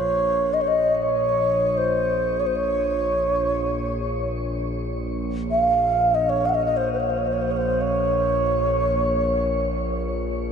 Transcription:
0.00 2.25 A#1 medium
0.00 5.98 F4 medium
0.00 0.55 C#5 medium
0.54 0.63 D#5 medium
0.61 0.69 C#5 medium
0.67 0.94 D#5 medium
0.94 1.04 D#5 medium
1.02 1.79 C#5 medium
1.78 2.41 C5 medium
2.26 10.52 A#1 medium
2.40 2.48 C#5 medium
2.47 2.57 C5 medium
2.55 4.30 C#5 medium
5.51 6.16 F5 medium
6.15 6.31 D#5 medium
6.29 6.47 C#5 medium
6.45 6.50 F5 medium
6.45 6.56 F#5 medium
6.54 6.65 D#5 medium
6.65 6.78 D#5 medium
6.77 6.92 C5 medium
6.93 7.02 C5 medium
7.00 7.12 C#5 medium
7.10 7.20 C5 medium
7.18 7.29 C#5 medium
7.27 7.35 C5 medium
7.33 7.43 C#5 medium
7.42 7.52 C5 medium
7.51 7.58 C#5 medium
7.57 7.83 C5 medium
7.81 10.10 C#5 medium

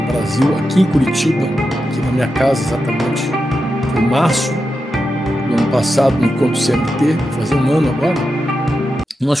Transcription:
0.00 1.06 D#2 medium
0.00 0.38 A#2 loud
0.00 0.38 D#3 medium
0.00 1.06 D#3 medium
0.00 0.38 G3 medium
0.00 0.38 D4 loud
0.00 1.06 D4 medium
0.00 0.57 G4 loud
0.00 1.06 G4 medium
0.10 cajon bass medium
0.42 1.04 A#2 medium
0.42 1.05 D#3 medium
0.42 1.07 G3 medium
0.42 1.07 D4 loud
0.42 cajon slap loud
0.42 cajon slap medium
0.74 cajon slap soft
0.93 cajon bass loud
1.05 1.35 A#2 medium
1.05 2.34 A#2 medium
1.05 1.35 D#3 medium
1.05 4.90 D#3 medium
1.05 1.36 G#3 medium
1.05 2.34 G#3 medium
1.05 2.34 C4 medium
1.05 1.36 C4 loud
1.05 1.55 F4 medium
1.05 cajon slap medium
1.36 2.28 A#2 loud
1.36 2.28 D#3 medium
1.36 2.28 G#3 medium
1.36 2.29 C4 loud
1.36 cajon slap soft
1.58 1.87 G#4 medium
1.58 cajon bass loud
1.71 cajon slap loud
1.71 cajon slap medium
2.03 cajon bass loud
2.35 2.96 C3 loud
2.35 3.63 C3 medium
2.35 2.96 D#3 medium
2.35 4.91 A#3 medium
2.35 2.96 A#3 medium
2.35 3.63 D4 medium
2.35 2.96 D4 loud
2.35 2.84 G4 loud
2.35 cajon bass loud
2.68 cajon bass loud
2.89 3.30 F4 medium
3.00 3.61 C3 medium
3.00 3.65 D#3 medium
3.00 3.62 A#3 medium
3.00 3.66 D4 loud
3.00 cajon slap loud
3.00 cajon slap medium
3.32 3.93 G4 medium
3.32 cajon slap soft
3.51 cajon bass loud
3.62 3.93 C3 medium
3.62 4.92 C3 medium
3.62 3.94 G#3 medium
3.62 3.94 A#3 medium
3.62 3.94 G4 medium
3.62 cajon slap medium
3.83 cajon bass loud
3.94 4.72 C3 loud
3.94 4.72 G#3 medium
3.94 4.72 A#3 medium
3.94 4.26 G#4 medium
3.94 4.72 G5 loud
3.94 cajon bass medium
4.29 4.58 C5 medium
4.29 cajon slap loud
4.93 6.22 D#2 medium
4.93 5.54 A#2 medium
4.93 5.54 D#3 medium
4.93 6.22 D#3 medium
4.93 5.54 G3 medium
4.93 6.22 D4 medium
4.93 5.55 D4 loud
4.93 5.74 G4 loud
4.93 cajon bass loud
5.26 cajon bass loud
5.58 6.20 A#2 medium
5.58 6.21 D#3 medium
5.58 6.23 G3 medium
5.58 6.23 D4 loud
5.58 cajon slap loud
5.58 cajon slap medium
5.90 cajon slap soft
6.09 cajon bass loud
6.22 6.51 A#2 medium
6.22 7.51 A#2 medium
6.22 6.51 D#3 medium
6.22 9.04 D#3 medium
6.22 6.52 G#3 medium
6.22 7.51 G#3 medium
6.22 6.52 C4 loud
6.22 7.51 C4 medium
6.22 6.71 F4 medium
6.22 cajon slap medium
6.52 7.44 A#2 loud
6.52 7.44 D#3 medium
6.52 7.45 G#3 medium
6.52 7.45 C4 loud
6.52 cajon slap soft
6.74 7.03 G#4 medium
6.74 cajon bass loud
6.88 cajon slap loud
7.19 cajon bass loud
7.51 8.12 C3 loud
7.51 9.04 C3 medium
7.51 8.12 D#3 medium
7.51 8.12 A#3 medium
7.51 9.04 A#3 medium
7.51 8.80 D4 medium
7.51 8.12 D4 loud
7.51 8.00 G4 loud
7.51 cajon bass loud
7.84 cajon bass medium
8.03 8.46 F4 medium
8.16 8.77 C3 medium
8.16 8.81 D#3 medium
8.16 8.78 A#3 medium
8.16 8.82 D4 loud
8.16 cajon slap loud
8.16 cajon slap medium
8.48 9.04 G4 medium
8.48 cajon slap soft
8.68 cajon bass loud
8.78 9.04 C3 medium
8.78 9.04 G#3 medium
8.78 9.04 A#3 medium
8.78 9.04 G4 loud
8.78 cajon slap medium
8.99 cajon bass loud
8.99 cajon slap soft

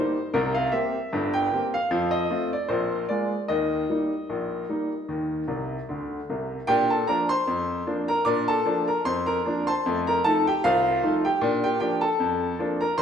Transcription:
0.00 0.16 G3 soft
0.00 0.16 A#3 soft
0.00 0.17 D#4 medium
0.00 0.25 C5 medium
0.34 0.67 C2 medium
0.34 0.67 C3 medium
0.34 0.55 A#4 medium
0.55 0.73 F5 medium
0.72 0.94 A#3 soft
0.72 0.95 C4 medium
0.72 0.95 G4 medium
0.72 1.30 E5 medium
1.13 1.46 G1 medium
1.13 1.46 G2 medium
1.34 1.65 G5 loud
1.52 1.74 A#3 medium
1.52 1.74 C4 soft
1.52 1.75 G4 medium
1.74 2.11 F5 medium
1.91 2.24 F2 medium
1.91 2.24 F3 medium
2.11 2.49 D#5 medium
2.30 2.52 A3 medium
2.30 2.52 C4 medium
2.30 2.52 F4 medium
2.53 2.70 D5 medium
2.68 3.03 A#1 medium
2.68 3.03 A#2 medium
2.68 3.01 C5 medium
3.09 3.32 G#3 soft
3.09 3.32 A#3 soft
3.09 3.32 F4 soft
3.09 3.41 D5 medium
3.48 3.83 D#2 medium
3.48 3.83 D#3 medium
3.48 6.23 D#5 medium
3.90 4.11 G3 soft
3.90 4.12 A#3 soft
3.90 4.12 D#4 soft
4.29 4.63 A#1 medium
4.29 4.63 A#2 medium
4.69 4.91 G3 soft
4.69 4.91 A#3 soft
4.69 4.92 D#4 soft
5.08 5.42 D#2 medium
5.08 5.42 D#3 medium
5.47 5.78 C2 medium
5.47 5.77 C3 medium
5.89 6.19 D2 medium
5.89 6.18 D3 medium
6.29 6.59 C2 medium
6.29 6.58 C3 medium
6.67 7.01 A#2 loud
6.67 6.90 D4 medium
6.67 6.88 G4 medium
6.67 6.89 G5 loud
6.90 7.07 A4 medium
6.90 7.07 A5 medium
7.07 7.30 F3 medium
7.07 7.30 A#3 medium
7.07 7.30 D4 medium
7.07 7.28 A#4 medium
7.07 7.29 A#5 loud
7.29 8.04 C5 medium
7.29 7.92 C6 loud
7.47 7.80 F2 medium
7.87 8.08 F3 medium
7.87 8.09 A#3 medium
7.87 8.08 D4 medium
8.08 8.25 A#4 medium
8.08 8.26 A#5 loud
8.25 8.59 A#2 medium
8.25 8.49 D4 medium
8.25 8.46 D5 medium
8.25 8.47 D6 loud
8.48 8.85 A4 medium
8.48 8.85 A5 loud
8.66 8.87 F3 medium
8.66 8.87 A#3 medium
8.66 8.88 D4 medium
8.88 9.04 A#4 medium
8.88 9.05 A#5 medium
9.05 9.38 F2 medium
9.05 9.25 C5 medium
9.05 9.26 C6 loud
9.26 9.63 A#4 medium
9.26 9.63 A#5 medium
9.46 9.67 F3 medium
9.46 9.67 A#3 medium
9.46 9.67 D4 medium
9.67 10.03 C5 medium
9.67 10.03 A5 medium
9.67 9.98 C6 loud
9.86 10.18 F2 loud
9.86 10.08 A3 medium
10.07 10.23 A#4 medium
10.07 10.24 A#5 loud
10.24 10.46 F3 medium
10.24 10.46 A3 medium
10.24 10.47 D#4 medium
10.24 10.44 A4 medium
10.24 10.45 A5 loud
10.47 10.63 G4 medium
10.47 10.63 G5 loud
10.64 10.97 C2 medium
10.64 11.20 F4 medium
10.64 11.20 C5 medium
10.64 11.12 F5 loud
11.03 11.24 F3 medium
11.03 11.24 A3 medium
11.03 11.25 D#4 medium
11.25 11.61 G4 medium
11.25 11.55 G5 medium
11.41 11.75 A#2 loud
11.41 11.64 D4 medium
11.64 11.80 G4 medium
11.64 11.79 G5 loud
11.80 12.02 F3 medium
11.80 12.03 A#3 medium
11.80 12.03 D4 medium
11.80 12.01 G4 medium
11.80 12.02 G5 loud
12.01 12.77 A4 medium
12.01 12.64 A5 medium
12.20 12.53 F2 medium
12.59 12.81 F3 medium
12.59 12.81 A#3 medium
12.59 12.82 D4 medium
12.81 12.98 A#4 medium
12.81 12.98 A#5 medium
12.98 13.01 D#3 loud
12.98 13.01 C6 loud

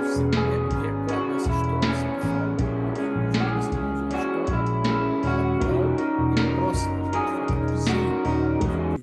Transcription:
0.00 0.32 B3 soft
0.00 2.55 B3 medium
0.00 0.33 C#4 medium
0.00 2.56 C#4 medium
0.00 2.56 F#4 medium
0.00 0.34 G#4 medium
0.00 2.57 G#4 medium
0.16 0.70 E1 medium
0.33 0.71 E3 medium
0.33 0.71 B3 medium
0.33 0.70 C#4 medium
0.33 0.69 G#4 medium
0.33 snare loud
0.33 closed hi-hat medium
0.37 1.12 G#4 medium
0.70 1.16 G#1 medium
0.70 1.07 B3 soft
0.70 1.07 C#4 soft
0.70 1.08 G#4 medium
0.70 kick medium
0.70 closed hi-hat medium
1.07 1.46 E3 medium
1.07 1.46 B3 medium
1.07 1.46 C#4 medium
1.07 1.44 G#4 medium
1.07 closed hi-hat medium
1.12 1.49 F#4 medium
1.44 2.07 E1 medium
1.44 1.84 B3 soft
1.44 1.84 C#4 soft
1.44 1.84 G#4 soft
1.44 kick medium
1.44 closed hi-hat medium
1.49 1.87 E4 medium
1.64 closed hi-hat soft
1.82 2.22 E3 medium
1.82 2.22 B3 medium
1.82 2.22 C#4 medium
1.82 2.20 G#4 medium
1.82 snare loud
1.82 closed hi-hat medium
1.88 2.39 C#4 medium
2.21 2.53 A1 medium
2.21 2.59 B3 medium
2.21 2.58 C#4 soft
2.21 2.59 G#4 medium
2.21 open hi-hat soft
2.58 2.90 A#1 loud
2.58 2.97 A#2 medium
2.58 2.97 E3 medium
2.58 2.97 G#3 medium
2.58 4.81 A#3 medium
2.58 4.81 C#4 medium
2.58 2.97 C#4 medium
2.58 4.82 E4 medium
2.58 2.96 G#4 medium
2.58 kick loud
2.58 closed hi-hat medium
2.62 4.83 G#4 medium
2.95 3.35 C#4 medium
2.95 3.35 G#4 medium
2.95 closed hi-hat medium
3.00 3.35 G#3 medium
3.15 3.61 A#1 medium
3.34 3.73 E3 medium
3.34 3.74 G#3 medium
3.34 3.74 C#4 medium
3.34 3.72 G#4 medium
3.34 snare loud
3.34 closed hi-hat medium
3.40 4.13 G#4 medium
3.72 4.17 C#2 medium
3.72 4.10 G#3 soft
3.72 4.10 C#4 soft
3.72 4.11 G#4 soft
3.72 kick medium
3.72 closed hi-hat medium
4.11 4.48 A#2 medium
4.11 4.49 E3 medium
4.11 4.49 G#3 medium
4.11 4.48 C#4 medium
4.11 4.43 F#4 medium
4.11 4.47 G#4 medium
4.11 closed hi-hat medium
4.44 5.09 A#1 medium
4.44 4.50 F#4 medium
4.44 4.86 G#4 medium
4.44 kick medium
4.44 closed hi-hat medium
4.49 4.85 G#3 soft
4.49 4.86 C#4 soft
4.49 4.89 E4 medium
4.66 closed hi-hat soft
4.84 5.23 E3 medium
4.84 5.24 G#3 medium
4.84 5.57 A#3 medium
4.84 5.59 C#4 soft
4.84 5.23 C#4 medium
4.84 5.61 E4 soft
4.84 5.62 G#4 soft
4.84 5.21 G#4 medium
4.84 snare loud
4.84 closed hi-hat medium
4.91 5.27 E4 medium
5.23 5.54 D#1 medium
5.23 5.60 G#3 medium
5.23 5.60 C#4 medium
5.23 5.61 G#4 medium
5.23 open hi-hat soft
5.27 6.39 F#4 medium
5.59 5.92 E1 loud
5.59 5.98 E3 medium
5.59 5.99 F#3 medium
5.59 8.19 A#3 medium
5.59 8.20 C#4 medium
5.59 5.98 C#4 medium
5.59 5.98 D#4 medium
5.59 8.21 D#4 medium
5.59 5.96 A#4 medium
5.59 kick loud
5.59 closed hi-hat medium
5.64 5.69 F4 medium
5.71 8.24 F#4 medium
5.98 6.36 C#4 soft
5.98 6.37 D#4 medium
5.98 6.36 A#4 medium
5.98 closed hi-hat medium
6.18 6.63 E1 medium
6.36 6.74 F#3 medium
6.36 6.74 C#4 medium
6.36 6.74 D#4 medium
6.36 6.73 A#4 medium
6.36 7.09 A#4 medium
6.36 snare loud
6.36 closed hi-hat medium
6.74 7.19 F#1 medium
6.74 7.12 C#4 soft
6.74 7.12 D#4 soft
6.74 7.12 A#4 medium
6.74 kick medium
6.74 closed hi-hat medium
7.12 7.50 E3 medium
7.12 7.50 F#3 medium
7.12 7.50 C#4 medium
7.12 7.50 D#4 medium
7.12 7.89 G#4 medium
7.12 7.49 A#4 medium
7.12 closed hi-hat medium
7.48 8.10 E1 loud
7.48 7.87 C#4 soft
7.48 7.87 D#4 soft
7.48 7.87 A#4 soft
7.48 kick medium
7.48 closed hi-hat medium
7.68 closed hi-hat soft
7.86 8.25 F#3 medium
7.86 8.25 C#4 medium
7.86 8.25 D#4 medium
7.86 8.41 F#4 medium
7.86 8.24 A#4 medium
7.86 snare loud
7.86 closed hi-hat medium
8.23 8.55 D#1 medium
8.23 8.61 A#3 soft
8.23 8.60 C#4 soft
8.23 8.63 C#4 medium
8.23 8.61 D#4 soft
8.23 8.62 D#4 medium
8.23 8.63 F#4 medium
8.23 8.62 A#4 medium
8.23 open hi-hat soft
8.60 8.92 E2 loud
8.60 8.96 E3 medium
8.60 8.96 F#3 medium
8.60 8.96 G#3 medium
8.60 8.96 B3 loud
8.60 8.96 C#4 medium
8.60 8.96 D#4 medium
8.60 kick loud
8.60 closed hi-hat medium
8.64 8.96 F#4 medium
8.64 8.96 G#4 loud

